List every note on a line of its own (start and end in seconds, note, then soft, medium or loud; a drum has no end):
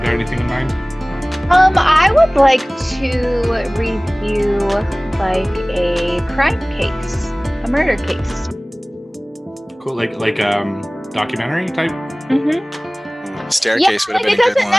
0.00 0.04 D3 loud
0.00 0.33 D3 loud
0.00 0.05 F3 medium
0.00 1.71 F3 medium
0.00 0.06 A3 medium
0.00 0.07 D4 medium
0.00 0.09 F4 loud
0.00 8.47 A4 medium
0.00 1.71 D5 medium
0.00 8.47 A5 medium
0.05 0.36 D1 loud
0.05 0.34 F3 medium
0.05 0.35 A3 medium
0.05 0.35 D4 medium
0.05 0.36 F4 loud
0.05 0.23 A4 medium
0.05 kick loud
0.05 closed hi-hat medium
0.27 0.44 F4 medium
0.27 closed hi-hat medium
0.35 0.60 D1 loud
0.35 1.03 D3 medium
0.35 1.04 F3 medium
0.35 1.04 A3 medium
0.35 1.05 D4 medium
0.35 kick loud
0.35 closed hi-hat medium
0.40 1.06 E4 medium
0.48 0.65 E4 medium
0.59 0.69 A1 loud
0.69 1.24 D1 loud
0.69 0.99 D4 medium
0.69 kick medium
0.69 closed hi-hat medium
0.90 closed hi-hat medium
1.01 1.18 C4 medium
1.09 1.49 D3 medium
1.09 1.49 F3 medium
1.09 1.50 A3 medium
1.09 1.50 D4 medium
1.14 1.51 F4 medium
1.22 1.42 D2 loud
1.22 1.72 D4 medium
1.22 closed hi-hat loud
1.33 clap loud
1.43 1.66 D1 loud
1.43 kick loud
1.51 1.71 D3 medium
1.51 1.72 F3 medium
1.51 1.73 A3 medium
1.51 1.73 D4 medium
1.51 cross-stick medium
1.51 clap medium
1.51 closed hi-hat medium
1.55 1.74 F4 medium
1.64 1.74 D2 loud
1.72 1.97 F1 loud
1.72 2.02 C3 medium
1.72 2.03 F3 loud
1.72 5.10 F3 medium
1.72 2.04 A3 medium
1.72 2.04 C4 medium
1.72 1.92 F4 medium
1.72 5.10 C5 medium
1.72 kick loud
1.72 closed hi-hat medium
1.77 2.05 F4 loud
1.96 2.06 E1 loud
1.96 2.13 E4 medium
1.96 closed hi-hat medium
2.05 2.47 F1 loud
2.05 2.82 C3 medium
2.05 2.83 F3 medium
2.05 2.83 A3 medium
2.05 2.84 C4 medium
2.05 kick loud
2.05 closed hi-hat medium
2.09 2.85 F4 medium
2.17 2.34 F4 medium
2.38 2.68 D4 medium
2.38 closed hi-hat medium
2.59 clap loud
2.59 closed hi-hat medium
2.70 2.87 E4 medium
2.80 3.03 E1 loud
2.80 kick medium
2.80 cross-stick medium
2.80 closed hi-hat medium
2.91 3.21 C4 medium
3.02 3.12 F2 loud
3.12 3.43 F1 loud
3.12 kick loud
3.12 closed hi-hat medium
3.23 3.40 E4 medium
3.42 3.74 F1 loud
3.42 3.72 C3 loud
3.42 3.72 F3 medium
3.42 3.73 A3 medium
3.42 3.73 C4 medium
3.42 3.61 F4 medium
3.42 kick loud
3.42 closed hi-hat medium
3.47 3.74 G#4 loud
3.65 3.82 F4 medium
3.65 closed hi-hat medium
3.73 3.98 F1 loud
3.73 4.42 C3 medium
3.73 4.42 F3 medium
3.73 4.43 A3 medium
3.73 4.43 C4 medium
3.73 kick loud
3.73 closed hi-hat medium
3.78 4.44 F4 medium
3.86 4.03 E4 medium
3.97 4.07 F2 loud
4.07 4.78 F1 loud
4.07 4.37 D4 medium
4.07 kick medium
4.07 closed hi-hat medium
4.28 closed hi-hat soft
4.35 4.56 C4 medium
4.35 closed hi-hat medium
4.42 closed hi-hat medium
4.47 4.87 C3 medium
4.47 4.87 F3 medium
4.47 4.88 A3 medium
4.47 4.88 C4 medium
4.52 4.89 F4 medium
4.60 4.90 E4 medium
4.60 closed hi-hat loud
4.71 clap loud
4.81 5.12 F1 loud
4.81 kick loud
4.81 cross-stick medium
4.89 5.10 C3 medium
4.89 5.10 F3 medium
4.89 5.11 A3 medium
4.89 5.12 C4 medium
4.89 5.09 D4 medium
4.89 cross-stick medium
4.89 closed hi-hat medium
4.94 5.12 F4 medium
5.11 5.43 E1 loud
5.11 5.41 B2 loud
5.11 5.41 E3 medium
5.11 5.42 A3 medium
5.11 5.42 B3 loud
5.11 8.48 E4 medium
5.11 5.30 E4 medium
5.11 8.48 B4 medium
5.11 kick loud
5.11 closed hi-hat medium
5.16 5.43 E4 loud
5.34 5.51 G#4 medium
5.34 closed hi-hat medium
5.43 5.99 E1 loud
5.43 6.20 B2 medium
5.43 6.21 E3 medium
5.43 6.22 A3 medium
5.43 6.22 B3 medium
5.43 kick loud
5.43 closed hi-hat medium
5.47 6.23 E4 medium
5.55 5.72 A4 medium
5.76 6.06 D4 medium
5.76 closed hi-hat medium
5.97 6.17 D1 loud
5.97 clap loud
5.97 closed hi-hat medium
6.08 6.25 E4 medium
6.18 6.49 E1 loud
6.18 kick medium
6.18 cross-stick medium
6.18 closed hi-hat medium
6.29 6.59 C4 medium
6.50 6.73 B1 loud
6.50 kick loud
6.50 closed hi-hat medium
6.61 6.78 D4 medium
6.71 6.81 D1 loud
6.79 7.12 E1 loud
6.79 7.09 B2 loud
6.79 7.10 E3 medium
6.79 7.11 A3 medium
6.79 7.11 B3 medium
6.79 6.99 E4 medium
6.79 kick loud
6.79 closed hi-hat medium
6.84 7.12 E4 loud
7.03 7.20 F4 medium
7.03 closed hi-hat medium
7.11 7.36 E1 loud
7.11 7.79 B2 medium
7.11 7.80 E3 medium
7.11 7.81 A3 medium
7.11 7.81 B3 medium
7.11 kick loud
7.11 closed hi-hat medium
7.16 7.82 E4 medium
7.24 7.41 E4 medium
7.35 7.45 B1 loud
7.44 8.00 E1 loud
7.44 7.75 D4 medium
7.44 kick loud
7.44 closed hi-hat medium
7.66 closed hi-hat medium
7.77 7.94 C4 medium
7.86 8.25 B2 medium
7.86 8.26 E3 medium
7.86 8.26 A3 medium
7.86 8.27 B3 medium
7.91 8.28 E4 medium
7.98 8.18 E2 loud
7.98 8.48 D4 medium
7.98 closed hi-hat loud
8.09 clap loud
8.19 8.42 E1 loud
8.19 kick loud
8.27 8.48 B2 medium
8.27 8.48 E3 medium
8.27 8.49 A3 medium
8.27 8.49 B3 medium
8.27 cross-stick medium
8.27 clap medium
8.27 closed hi-hat medium
8.32 8.50 E4 medium
8.40 8.50 E2 loud
8.48 11.86 A2 medium
8.48 9.26 C3 medium
8.48 9.27 E3 medium
8.48 13.52 A3 medium
8.48 9.28 A3 medium
8.48 8.68 A4 medium
8.48 11.86 A4 medium
8.48 11.86 B4 medium
8.48 closed hi-hat medium
8.72 8.89 G#4 medium
8.72 closed hi-hat medium
8.83 closed hi-hat medium
8.93 9.10 A4 medium
9.14 9.44 D4 medium
9.14 closed hi-hat medium
9.35 closed hi-hat medium
9.46 9.63 E4 medium
9.56 closed hi-hat medium
9.67 9.97 C4 medium
9.88 closed hi-hat medium
9.96 10.17 C3 medium
9.96 10.18 E3 medium
9.96 10.18 A3 medium
9.96 10.15 E4 medium
10.01 10.19 B3 medium
10.18 10.47 C3 loud
10.18 10.49 E3 medium
10.18 10.49 A3 medium
10.18 10.37 A4 medium
10.18 closed hi-hat medium
10.23 10.50 D4 loud
10.41 10.58 F4 medium
10.41 closed hi-hat medium
10.49 10.88 C3 medium
10.49 10.89 E3 medium
10.49 10.90 A3 medium
10.49 closed hi-hat medium
10.53 10.91 B3 medium
10.62 10.79 E4 medium
10.83 11.13 D4 medium
10.83 closed hi-hat medium
10.92 11.22 C3 medium
10.92 11.22 E3 medium
10.92 11.23 A3 medium
10.97 11.24 B3 medium
11.04 closed hi-hat soft
11.11 11.32 C4 medium
11.11 closed hi-hat medium
11.18 closed hi-hat medium
11.23 11.82 C3 medium
11.23 11.83 E3 medium
11.23 11.83 A3 medium
11.28 11.84 B3 medium
11.36 11.66 E4 medium
11.36 closed hi-hat medium
11.68 11.85 C4 medium
11.68 closed hi-hat medium
11.87 12.64 D3 loud
11.87 13.52 D3 medium
11.87 12.65 F3 medium
11.87 12.66 A3 medium
11.87 12.06 D4 medium
11.87 13.52 F4 medium
11.87 13.52 D5 medium
11.87 closed hi-hat medium
11.91 12.67 D4 loud
12.10 12.27 F4 medium
12.10 closed hi-hat medium
12.21 closed hi-hat medium
12.31 12.48 A4 medium
12.52 12.82 D4 medium
12.52 closed hi-hat medium
12.73 clap loud
12.73 closed hi-hat medium
12.84 13.01 F4 medium
12.95 closed hi-hat medium
13.05 13.35 D4 medium
13.26 closed hi-hat medium
13.34 13.52 D3 medium
13.34 13.52 F3 medium
13.34 13.52 A3 medium
13.34 13.52 F4 medium
13.39 13.52 C4 medium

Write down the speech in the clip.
Got anything in mind? Um, I would like to review like a crime case, a murder case. Cool, like like um documentary type. Mm-hmm. Ooh, staircase would have like been it a good doesn't one.